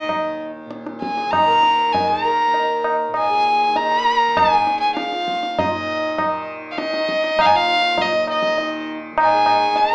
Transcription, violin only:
Already playing: D#5
1.01 G#5
1.31 A#5
1.93 G#5
2.08 A#5
3.18 G#5
3.77 A#5
4.37 G#5
4.81 G#5
4.96 F5
5.59 D#5
6.71 F5
6.78 D#5
7.41 F5
7.46 G#5
7.56 F5
8.02 D#5
8.31 D#5
9.21 G#5
9.78 A#5

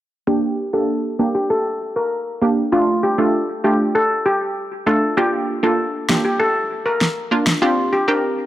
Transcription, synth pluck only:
0.27 A#3 D4 G4
0.73 A#3 D4 G4
1.19 A#3 D4 G4
2.42 A#3 D4 G4
2.72 A3 D4 F4
3.18 A3 D4 F4
3.64 A3 D4 F4
4.86 A3 D4 F4
5.17 A#3 D4 F4
5.63 A#3 D4 F4
6.09 A#3 D4 F4
7.31 A#3 D4 F4
7.62 C4 D4 G4
8.08 C4 D4 G4

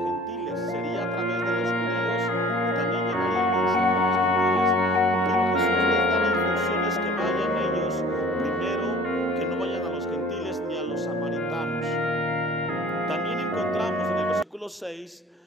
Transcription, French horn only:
Already playing: F4
0.48 F3
0.71 A#3
0.97 F3
1.20 A#3
1.43 F3
1.65 A#3
1.88 F3
2.10 A#3
2.31 F3
2.52 A#3
2.72 F3
2.93 A#3
3.14 F#3
3.33 A#3
3.55 F#3
3.74 A#3
3.95 F#3
4.16 A#3
4.36 F#3
4.56 A#3
4.75 F#3
4.95 A#3
5.14 F#3
5.34 A#3
5.54 F3
5.72 G#3
5.94 F3
6.14 G#3
6.33 F3
6.54 G#3
6.75 F3
6.96 G#3
7.17 F#3
7.40 A#3
7.63 F#3
7.86 A#3
8.10 C4
8.35 A#3
8.58 C4
8.81 A#3
9.06 C4
9.51 F4
10.42 D#4
10.87 F3
11.35 D#3
12.70 F3
13.52 F#3
13.95 F#3
14.37 G#3

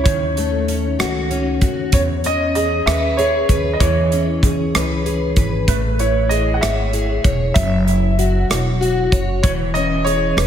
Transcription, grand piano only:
0.04 C#5
1.94 C#5
2.26 D#5
2.55 D#5
2.86 E5
3.17 C#5
3.73 D#5
3.80 C#5
5.68 B4
6.00 C#5
6.29 D#5
6.54 F#5
6.61 E5
7.54 E5
9.43 C#5
9.74 D#5
10.05 C#5

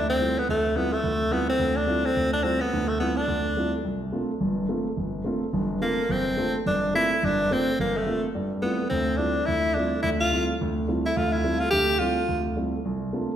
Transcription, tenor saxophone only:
0.10 C4
0.38 B3
0.50 A3
0.77 B3
0.93 A3
1.33 B3
1.50 C4
1.76 D4
2.05 C4
2.33 D4
2.43 C4
2.60 B3
2.88 A3
3.00 B3
3.17 D4
5.82 A#3
6.11 C4
6.67 D4
6.95 E4
7.25 D4
7.53 C4
7.80 A#3
7.97 A3
8.62 B3
8.90 C4
9.17 D4
9.46 E4
9.74 D4
10.03 E4
10.21 F4
11.06 E4
11.17 F4
11.32 E4
11.60 F4
11.71 G4
11.99 F4

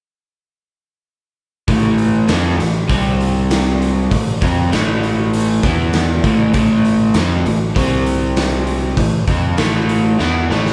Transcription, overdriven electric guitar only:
1.68 A2 E3 A3
2.28 F3 C4 F4
2.58 A2 E3
2.88 C3 G3 C4
4.11 A2 E3
4.41 F3 C4 F4
4.71 A2 E3 A3
5.63 E3 B3 E4
6.24 A2 E3 A3
6.54 A2 E3 A3
7.15 F3 C4 F4
7.46 A2 E3
7.75 C3 G3 C4
8.98 A2 E3
9.28 F3 C4 F4
9.58 A2 E3 A3
10.19 E3 B3 E4
10.50 A2 E3 A3

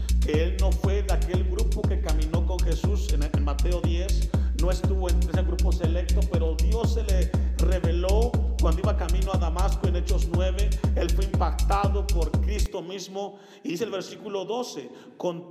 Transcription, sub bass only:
0.09 A#1
0.59 A#1
1.09 G#1
1.59 G#1
2.09 G#1
2.59 G#1
3.09 G#1
3.59 G#1
4.09 G#1
4.59 G#1
5.09 A#1
5.59 A#1
6.09 A#1
6.59 A#1
7.09 A#1
7.59 A#1
8.09 A#1
8.59 A#1
9.09 G#1
9.59 G#1
10.09 G#1
10.59 G#1
11.09 G#1
11.59 G#1
12.09 G#1
12.59 G#1

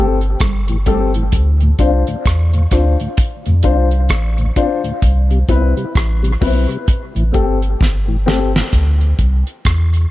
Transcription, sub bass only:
Already playing: G1
0.41 G1
1.33 D2
1.79 C2
2.26 E2
2.72 D2
3.47 F2
3.64 C2
4.11 A1
5.03 C2
5.49 C2
5.96 A1
6.42 B1
7.16 A1
7.35 G1
7.81 G1
8.73 D2
9.19 C2
9.66 E2

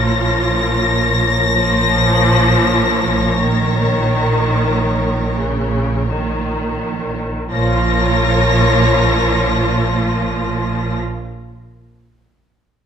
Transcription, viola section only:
Already playing: F3 F4
1.54 F3
3.42 D#3
5.39 C#3
6.09 D#3
7.52 F3 F4

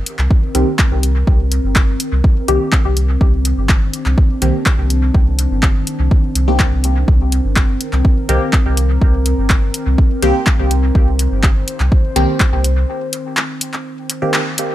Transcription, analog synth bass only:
0.19 C2
0.55 C2
0.91 C2
1.27 C2
1.64 G1
2.12 C2
2.48 C2
2.85 C2
3.21 C2
3.58 G1
4.06 C2
4.42 C2
4.79 C2
5.14 C2
5.51 G1
5.99 C2
6.35 C2
6.72 C2
7.08 C2
7.45 G1
7.93 C2
8.29 C2
8.66 C2
9.01 C2
9.38 G1
9.87 C2
10.23 C2
10.59 C2
10.95 C2
11.32 G1
11.80 C2
12.16 C2
12.53 C2

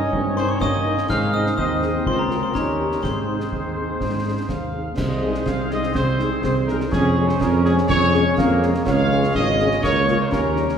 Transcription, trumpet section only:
Already playing: D#5
0.37 C5
0.50 C#5
0.61 D#5
1.10 F5
1.34 D#5
1.58 D#5
2.07 C5
2.19 A#4
2.43 C5
2.55 A#4
3.03 C5
4.49 F5
4.98 D#5
5.47 F5
5.71 D#5
5.95 C5
6.43 C5
6.67 A#4
6.92 G#4
7.28 C5
7.40 A#4
7.64 G#4
7.88 C#5
8.86 F5
9.35 D#5
9.83 C#5
10.21 C5
10.31 A#4

